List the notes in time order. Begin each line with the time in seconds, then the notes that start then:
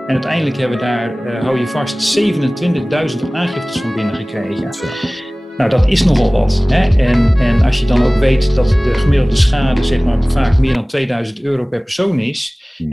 Already playing: A3 C#4 F#4 G#4 C#5 E5
0.14 C#5, low bongo
0.37 shaker
0.74 E5, shaker
0.82 shaker
1.20 shaker
1.27 shaker
1.42 low bongo, shaker
1.50 C#5, shaker
1.72 shaker
2.14 C#4 E4, shaker
2.18 E4 C#5
2.22 G#4
2.55 shaker
2.63 shaker
2.77 low bongo
3.00 shaker
3.08 shaker
3.23 low bongo, shaker
3.31 shaker
3.45 C#5
3.53 E5, shaker
3.75 C#5, low bongo
3.98 E5, shaker
4.12 E5, low bongo
4.35 shaker
4.43 shaker
4.58 low bongo
4.80 B4, shaker
4.89 shaker
5.03 low bongo, shaker
5.11 shaker
5.78 F#1 A3 F#4 C#5 G#5, kick, shaker
6.01 low bongo
6.12 A3 F#4
6.16 G#4, finger snap, low bongo, shaker
6.24 shaker
6.61 shaker
6.69 shaker
6.83 shaker
6.91 kick, shaker
7.06 C#5
7.14 E5, finger snap, shaker
7.28 kick
7.36 C#5
7.58 kick, shaker
7.92 A3 F#4
7.96 A4 E5, finger snap, shaker
8.04 shaker
8.41 shaker
8.49 shaker
8.64 A3, shaker
8.71 F#4 G#4 C#5, kick, shaker
8.95 finger snap, shaker
9.09 kick
9.39 E1 E4 G#4 B4 G#5, kick, shaker
9.62 low bongo
9.73 B3 E4, finger snap, low bongo, shaker
9.80 G#4
9.85 shaker
10.22 shaker
10.30 shaker
10.44 shaker
10.52 kick, shaker
10.67 C#5